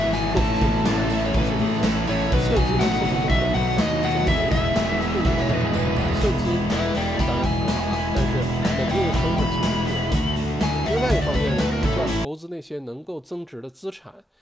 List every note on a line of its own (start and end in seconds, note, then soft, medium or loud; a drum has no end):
0.00 0.36 G#1 medium
0.00 0.12 E2 medium
0.00 0.13 B2 medium
0.00 0.11 E3 loud
0.00 0.13 E3 loud
0.00 0.12 F#3 medium
0.00 0.14 B3 loud
0.00 0.35 B3 medium
0.00 0.13 E4 loud
0.00 0.35 E4 medium
0.00 0.14 F#4 loud
0.00 0.36 F#4 medium
0.00 0.16 E5 loud
0.00 0.36 E5 medium
0.13 0.37 E2 medium
0.13 0.37 B2 medium
0.13 0.37 E3 medium
0.13 0.37 F#3 medium
0.13 0.39 B3 loud
0.13 0.37 E4 medium
0.13 0.38 F#4 loud
0.13 0.36 G#5 medium
0.13 open hi-hat medium
0.13 tambourine medium
0.36 0.61 A1 loud
0.36 0.61 A2 loud
0.36 0.61 E3 loud
0.36 0.61 A3 loud
0.36 2.30 B3 medium
0.36 0.62 C#4 loud
0.36 2.30 E4 medium
0.36 0.62 E4 loud
0.36 2.31 A4 medium
0.36 2.30 C#5 medium
0.36 1.31 A5 medium
0.36 kick loud
0.36 open hi-hat medium
0.36 tambourine medium
0.40 0.62 A4 loud
0.61 0.85 A1 loud
0.61 0.85 A2 medium
0.61 0.85 E3 medium
0.61 0.86 A3 medium
0.61 0.86 C#4 medium
0.61 0.86 E4 loud
0.61 0.87 A4 medium
0.61 kick medium
0.61 open hi-hat medium
0.61 tambourine medium
0.85 1.33 A1 medium
0.85 1.11 A2 loud
0.85 1.11 E3 medium
0.85 1.11 A3 loud
0.85 1.12 C#4 loud
0.85 1.10 E4 loud
0.85 1.12 A4 loud
0.85 snare loud
0.85 open hi-hat medium
0.85 tambourine loud
1.09 1.35 A2 medium
1.09 1.35 E3 medium
1.09 1.36 A3 medium
1.09 1.36 C#4 medium
1.09 1.35 E4 medium
1.09 1.36 A4 loud
1.09 open hi-hat medium
1.09 tambourine medium
1.14 1.24 E5 loud
1.25 1.36 C#5 medium
1.34 1.58 A1 medium
1.34 1.60 A2 loud
1.34 1.59 E3 loud
1.34 1.60 A3 medium
1.34 1.61 C#4 loud
1.34 1.60 E4 loud
1.34 1.61 A4 loud
1.34 1.49 B4 medium
1.34 kick loud
1.34 open hi-hat medium
1.49 1.61 A4 medium
1.59 1.83 A2 medium
1.59 1.84 A2 medium
1.59 1.84 E3 medium
1.59 1.85 A3 medium
1.59 1.84 C#4 medium
1.59 1.83 E4 loud
1.59 1.84 G#4 medium
1.59 1.85 A4 loud
1.59 open hi-hat medium
1.83 2.07 A1 loud
1.83 2.08 A2 loud
1.83 2.08 E3 loud
1.83 2.08 A3 medium
1.83 2.09 C#4 medium
1.83 2.08 E4 medium
1.83 2.08 E4 loud
1.83 2.09 A4 loud
1.83 snare loud
1.83 open hi-hat medium
1.83 tambourine loud
2.07 2.31 A1 medium
2.07 2.32 A2 medium
2.07 2.32 E3 loud
2.07 2.32 A3 medium
2.07 2.32 C#4 loud
2.07 2.32 E4 medium
2.07 2.32 A4 loud
2.07 2.32 C#5 medium
2.07 open hi-hat medium
2.07 tambourine medium
2.32 2.56 B1 medium
2.32 2.56 B2 loud
2.32 2.55 D#3 loud
2.32 2.57 F#3 loud
2.32 4.26 B3 medium
2.32 2.58 B3 loud
2.32 4.25 D#4 medium
2.32 2.58 D#4 loud
2.32 4.25 F#4 medium
2.32 2.58 F#4 loud
2.32 2.58 B4 loud
2.32 4.25 D#5 medium
2.32 kick loud
2.32 open hi-hat medium
2.32 tambourine medium
2.56 2.80 B1 medium
2.56 2.82 B2 medium
2.56 2.80 D#3 medium
2.56 2.82 F#3 medium
2.56 2.83 B3 medium
2.56 2.82 D#4 medium
2.56 2.82 F#4 medium
2.56 2.82 G#5 loud
2.56 kick loud
2.56 open hi-hat medium
2.56 tambourine medium
2.79 3.04 A1 loud
2.79 3.06 B2 loud
2.79 3.04 D#3 loud
2.79 3.07 F#3 loud
2.79 3.07 B3 loud
2.79 3.26 F#5 loud
2.79 snare loud
2.79 open hi-hat medium
2.79 tambourine loud
2.84 3.07 D#4 loud
2.84 3.07 F#4 loud
3.05 3.29 F#1 medium
3.05 3.30 B2 loud
3.05 3.27 D#3 medium
3.05 3.31 F#3 medium
3.05 3.32 B3 medium
3.05 3.31 D#4 medium
3.05 3.31 F#4 medium
3.05 open hi-hat medium
3.05 tambourine medium
3.29 3.53 B1 medium
3.29 3.54 B2 medium
3.29 3.52 D#3 loud
3.29 3.55 F#3 medium
3.29 3.56 B3 medium
3.29 3.55 D#4 loud
3.29 3.55 F#4 loud
3.29 3.55 E5 loud
3.29 kick loud
3.29 open hi-hat medium
3.54 3.77 B1 loud
3.54 3.79 B2 medium
3.54 3.78 D#3 medium
3.54 3.79 F#3 medium
3.54 3.80 B3 loud
3.54 3.80 D#4 loud
3.54 3.80 F#4 medium
3.54 3.79 F#5 loud
3.54 open hi-hat medium
3.78 4.25 D#2 loud
3.78 4.03 B2 medium
3.78 4.02 D#3 medium
3.78 4.04 F#3 medium
3.78 4.05 B3 medium
3.78 4.04 D#4 loud
3.78 4.05 F#4 loud
3.78 4.05 D#5 medium
3.78 snare loud
3.78 open hi-hat medium
3.78 tambourine medium
4.03 4.27 B2 medium
4.03 4.26 D#3 medium
4.03 4.27 F#3 medium
4.03 4.29 B3 loud
4.03 4.27 D#4 loud
4.03 4.27 F#4 loud
4.03 4.27 F#5 medium
4.03 open hi-hat medium
4.03 tambourine medium
4.27 4.50 E1 loud
4.27 4.51 E2 loud
4.27 4.51 B2 loud
4.27 4.52 E3 loud
4.27 4.52 G#3 loud
4.27 6.21 B3 medium
4.27 4.52 B3 loud
4.27 4.51 E4 loud
4.27 6.21 E4 medium
4.27 6.21 G#4 medium
4.27 4.52 G#4 loud
4.27 6.20 E5 medium
4.27 4.51 E5 loud
4.27 kick loud
4.27 open hi-hat medium
4.27 tambourine medium
4.51 4.75 E1 medium
4.51 4.75 E2 medium
4.51 4.76 B2 medium
4.51 4.76 E3 medium
4.51 4.77 G#3 medium
4.51 4.77 B3 medium
4.51 4.74 E4 loud
4.51 4.77 G#4 medium
4.51 5.44 E5 medium
4.51 kick loud
4.51 open hi-hat medium
4.51 tambourine medium
4.75 5.22 E1 medium
4.75 4.99 E2 loud
4.75 5.00 B2 loud
4.75 5.00 E3 loud
4.75 5.00 G#3 loud
4.75 5.01 B3 loud
4.75 4.99 E4 medium
4.75 5.01 G#4 loud
4.75 snare loud
4.75 open hi-hat medium
4.75 tambourine loud
5.00 5.25 E2 medium
5.00 5.25 B2 medium
5.00 5.25 E3 medium
5.00 5.26 G#3 loud
5.00 5.26 B3 medium
5.00 5.22 E4 loud
5.00 5.26 G#4 medium
5.00 snare soft
5.00 open hi-hat medium
5.00 tambourine medium
5.24 5.48 E1 medium
5.24 5.47 E2 medium
5.24 5.48 B2 medium
5.24 5.48 E3 medium
5.24 5.49 G#3 medium
5.24 5.49 B3 medium
5.24 5.48 E4 loud
5.24 5.49 G#4 loud
5.24 5.38 E5 medium
5.24 kick loud
5.24 snare medium
5.24 tambourine soft
5.37 5.53 C#5 medium
5.37 snare medium
5.44 5.94 D#5 medium
5.49 5.72 E2 medium
5.49 5.73 B2 medium
5.49 5.73 E3 medium
5.49 5.73 G#3 medium
5.49 5.74 B3 loud
5.49 5.72 E4 medium
5.49 5.74 G#4 medium
5.49 5.63 B4 medium
5.49 high tom medium
5.49 tambourine soft
5.61 5.75 G#4 medium
5.61 high tom medium
5.74 5.97 E1 medium
5.74 5.97 E2 medium
5.74 5.97 B2 medium
5.74 5.98 E3 loud
5.74 5.98 G#3 medium
5.74 5.98 B3 loud
5.74 5.97 E4 loud
5.74 5.99 G#4 loud
5.74 5.98 B4 medium
5.74 mid tom medium
5.74 tambourine medium
5.85 mid tom medium
5.96 6.21 E1 medium
5.96 6.21 E2 medium
5.96 6.21 B2 medium
5.96 6.21 E3 medium
5.96 6.21 G#3 medium
5.96 6.22 B3 medium
5.96 6.21 E4 medium
5.96 6.22 G#4 loud
5.96 6.23 G#4 loud
5.96 floor tom loud
5.96 tambourine medium
6.08 floor tom medium
6.20 6.68 E1 medium
6.20 6.97 E2 medium
6.20 6.71 B2 medium
6.20 6.48 E3 loud
6.20 6.48 G#3 medium
6.20 6.47 B3 medium
6.20 6.46 E4 loud
6.20 kick loud
6.20 closed hi-hat loud
6.45 6.70 E3 medium
6.45 6.71 G#3 medium
6.45 6.71 B3 medium
6.45 6.72 E4 medium
6.45 closed hi-hat medium
6.70 6.95 E1 medium
6.70 6.95 E3 medium
6.70 6.95 G#3 medium
6.70 6.94 B3 medium
6.70 6.94 E4 medium
6.70 6.96 B4 medium
6.70 6.96 E5 medium
6.70 snare medium
6.70 closed hi-hat medium
6.94 7.19 E1 medium
6.94 7.45 E2 medium
6.94 7.45 B2 medium
6.94 7.19 E3 medium
6.94 7.19 G#3 medium
6.94 7.20 B3 medium
6.94 7.21 E4 medium
6.94 7.19 D5 medium
6.94 7.19 G5 medium
6.94 closed hi-hat medium
7.19 7.43 E1 medium
7.19 7.45 E3 medium
7.19 7.44 G#3 medium
7.19 7.44 B3 medium
7.19 7.44 E4 medium
7.19 7.43 G5 medium
7.19 7.44 B5 medium
7.19 kick loud
7.19 closed hi-hat medium
7.43 7.67 E1 medium
7.43 7.94 E2 medium
7.43 7.94 B2 medium
7.43 7.67 E3 medium
7.43 7.68 G#3 medium
7.43 7.68 B3 medium
7.43 7.69 E4 medium
7.43 8.40 G#5 loud
7.43 kick medium
7.43 closed hi-hat medium
7.68 8.15 E1 medium
7.68 7.94 E3 medium
7.68 7.94 G#3 medium
7.68 7.93 B3 medium
7.68 7.92 E4 medium
7.68 snare loud
7.68 closed hi-hat medium
7.93 8.16 E3 medium
7.93 8.17 G#3 medium
7.93 8.17 B3 medium
7.93 8.18 E4 medium
7.93 closed hi-hat medium
8.17 8.63 E1 medium
8.17 8.66 E2 medium
8.17 8.66 B2 loud
8.17 8.43 E3 medium
8.17 8.42 G#3 loud
8.17 8.42 B3 loud
8.17 8.41 E4 loud
8.17 kick loud
8.17 closed hi-hat loud
8.42 8.66 E3 medium
8.42 8.67 G#3 medium
8.42 8.68 B3 medium
8.42 8.68 E4 medium
8.42 closed hi-hat medium
8.65 8.89 E1 medium
8.65 8.91 E3 medium
8.65 8.91 G#3 medium
8.65 8.90 B4 medium
8.65 8.89 E5 medium
8.65 snare loud
8.65 closed hi-hat medium
8.69 8.90 B3 medium
8.69 8.89 E4 medium
8.89 9.13 E1 medium
8.89 9.40 E2 medium
8.89 9.40 B2 medium
8.89 9.14 E3 medium
8.89 9.15 G#3 medium
8.89 9.16 B3 medium
8.89 9.16 E4 medium
8.89 9.13 D5 medium
8.89 9.14 G5 medium
8.89 closed hi-hat medium
9.13 9.37 E1 medium
9.13 9.41 E3 medium
9.13 9.41 G#3 medium
9.13 9.40 B3 medium
9.13 9.39 E4 medium
9.13 9.38 G5 medium
9.13 9.38 B5 medium
9.13 kick loud
9.13 closed hi-hat medium
9.38 9.62 E1 medium
9.38 9.64 G#3 medium
9.38 9.65 B3 medium
9.38 9.66 E4 medium
9.38 10.34 B5 loud
9.38 kick medium
9.38 closed hi-hat medium
9.42 9.90 E2 medium
9.42 9.90 B2 medium
9.42 9.63 E3 medium
9.63 10.10 E1 medium
9.63 9.89 E3 medium
9.63 9.89 G#3 medium
9.63 9.88 B3 medium
9.63 snare loud
9.63 closed hi-hat medium
9.67 9.87 E4 medium
9.87 10.12 E3 medium
9.87 10.12 G#3 medium
9.87 10.12 B3 medium
9.87 10.11 E4 medium
9.87 closed hi-hat medium
10.12 10.58 D2 medium
10.12 10.59 D3 medium
10.12 10.39 A3 loud
10.12 10.37 D4 loud
10.12 10.36 F#4 loud
10.12 kick loud
10.12 closed hi-hat loud
10.36 10.61 A3 medium
10.36 10.61 D4 medium
10.36 10.61 F#4 medium
10.36 closed hi-hat medium
10.60 10.84 D2 medium
10.60 10.86 D3 medium
10.60 10.87 A3 medium
10.60 10.85 D4 medium
10.60 10.84 F#4 medium
10.60 10.86 G#5 medium
10.60 snare loud
10.60 closed hi-hat medium
10.85 11.09 D2 medium
10.85 11.09 D3 medium
10.85 11.09 A3 medium
10.85 11.11 D4 medium
10.85 11.10 F#4 medium
10.85 10.96 E5 medium
10.85 closed hi-hat medium
10.97 11.09 F#5 medium
11.10 11.33 D2 medium
11.10 11.35 D3 medium
11.10 11.34 A3 medium
11.10 11.34 D4 medium
11.10 11.33 F#4 medium
11.10 11.22 E5 medium
11.10 kick loud
11.10 closed hi-hat medium
11.22 11.34 D5 medium
11.34 11.57 D2 medium
11.34 11.57 D3 medium
11.34 11.58 A3 medium
11.34 11.59 D4 medium
11.34 11.59 F#4 medium
11.34 11.47 B4 medium
11.34 kick medium
11.34 closed hi-hat medium
11.47 11.58 C#5 medium
11.58 11.82 D2 medium
11.58 11.81 D3 medium
11.58 11.82 A3 medium
11.58 11.82 D4 medium
11.58 11.82 F#4 medium
11.58 11.71 B4 medium
11.58 snare loud
11.58 closed hi-hat medium
11.73 11.84 A#4 medium
11.83 12.06 A1 loud
11.83 12.04 A2 medium
11.83 12.06 E3 medium
11.83 12.06 A3 medium
11.83 12.07 C#4 medium
11.83 12.07 E4 medium
11.83 11.96 A4 medium
11.83 kick loud
11.83 closed hi-hat medium
11.97 12.08 F#4 medium
12.06 12.25 A1 medium
12.06 12.25 A2 loud
12.06 12.25 E3 medium
12.06 12.25 A3 loud
12.06 12.25 C#4 loud
12.06 12.25 E4 loud
12.06 12.25 E4 medium
12.06 closed hi-hat loud
12.20 snare soft